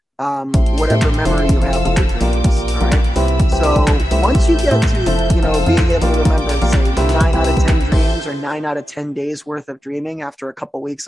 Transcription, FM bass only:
0.54 0.88 A1 medium
0.90 1.23 A2 medium
1.25 1.59 F1 medium
1.62 1.83 F1 medium
1.85 2.18 F1 medium
2.21 2.42 A#1 medium
2.44 2.78 A#1 medium
2.81 3.14 A#1 medium
3.16 3.50 C2 medium
3.52 3.73 C2 medium
3.76 4.09 C2 medium
4.11 4.33 C2 medium
4.35 4.69 A1 medium
4.71 5.04 A2 loud
5.06 5.40 F1 medium
5.43 5.64 F1 loud
5.66 5.99 F2 medium
6.01 6.23 A#1 medium
6.25 6.59 A#1 medium
6.62 6.94 A#1 loud
6.97 7.30 C2 medium
7.33 7.54 C2 medium
7.57 7.90 C2 medium
7.92 8.14 A1 loud

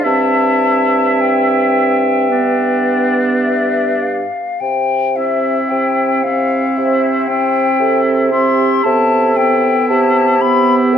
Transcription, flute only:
0.05 1.22 A5 medium
1.20 3.15 G5 soft
3.44 4.03 E5 soft
4.01 4.62 F5 soft
4.60 5.17 G5 soft
5.16 5.70 E5 medium
5.69 6.25 G5 soft
6.23 6.78 F5 medium
6.77 7.29 E5 medium
7.28 8.00 G5 medium
8.31 8.85 C6 medium
8.83 9.38 A5 medium
9.36 9.88 G5 medium
9.89 10.42 A5 medium
10.41 10.75 B5 medium
10.94 10.98 G5 medium

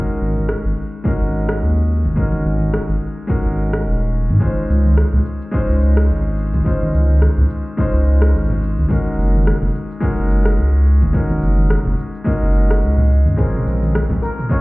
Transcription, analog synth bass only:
0.22 0.56 G#1 medium
0.65 0.73 G#1 medium
1.22 1.64 G#1 medium
1.62 2.07 D#2 loud
2.05 2.13 G#1 medium
2.46 2.80 G#1 loud
2.89 2.97 G#1 medium
3.46 3.88 G#1 loud
3.86 4.31 D#1 medium
4.30 4.38 G#2 medium
4.70 5.05 C#2 medium
5.14 5.22 C#2 medium
5.69 6.12 C#2 loud
6.10 6.55 G#1 medium
6.54 6.62 C#2 medium
6.94 7.29 C#2 medium
7.38 7.46 C#2 medium
7.94 8.35 C#2 medium
8.34 8.79 G#1 loud
8.77 8.86 C#2 medium
9.18 9.53 F#1 medium
9.62 9.70 F#1 medium
10.18 10.60 F#1 medium
10.59 11.04 C#2 loud
11.03 11.11 F#1 medium
11.43 11.77 F#1 medium
11.86 11.94 F#1 medium
12.43 12.85 F#1 loud
12.83 13.28 C#2 medium
13.26 13.35 F#2 medium
13.67 14.02 A#1 medium
14.10 14.19 A#1 medium

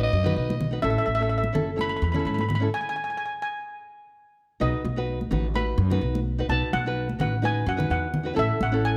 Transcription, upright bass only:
0.13 0.33 F#2 loud
0.36 0.77 B1 medium
0.84 0.95 A1 loud
1.07 1.48 A1 medium
1.55 1.96 F#1 medium
2.02 2.22 E2 loud
2.25 2.66 G#2 loud
4.61 4.72 B1 loud
4.84 5.25 B1 medium
5.31 5.72 A1 loud
5.78 5.98 F#2 loud
6.01 6.42 B1 medium
6.49 6.60 B1 loud
6.73 7.13 B1 loud
7.20 7.60 A1 medium
7.66 7.87 F#2 loud
7.90 8.31 E2 medium
8.37 8.48 A1 loud
8.61 8.97 A1 medium

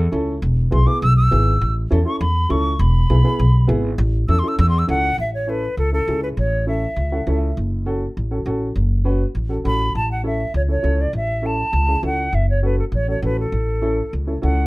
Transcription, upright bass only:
0.12 0.36 C#2 medium
0.42 0.66 E1 loud
0.72 0.84 B1 medium
1.02 1.26 B1 loud
1.32 1.56 G#1 medium
1.61 1.85 A1 medium
1.92 2.03 E2 medium
2.21 2.44 E2 loud
2.50 2.74 C#2 medium
2.79 3.03 E1 loud
3.10 3.22 B1 medium
3.39 3.63 B1 loud
3.69 3.93 G#1 medium
3.98 4.22 A1 loud
4.28 4.40 E2 medium
4.58 4.82 E2 loud
4.89 5.12 C#2 medium
5.18 5.66 A1 medium
5.77 6.01 C#2 medium
6.08 6.31 C#2 medium
6.37 6.85 A1 medium
6.96 7.20 C#2 medium
7.27 7.51 C#2 medium
7.57 8.05 F#1 medium
8.17 8.40 A1 medium
8.46 8.70 A1 medium
8.76 9.23 F#1 medium
9.35 9.59 A1 medium
9.65 9.89 A1 medium
9.95 10.43 A1 medium
10.54 10.78 C#2 medium
10.84 11.08 C#2 medium
11.13 11.61 A1 medium
11.73 11.97 C#2 medium
12.03 12.27 C#2 medium
12.33 12.80 F#1 medium
12.92 13.16 A1 medium
13.22 13.46 A1 medium
13.52 14.00 A1 medium
14.13 14.36 C#2 medium
14.43 14.66 C#2 medium

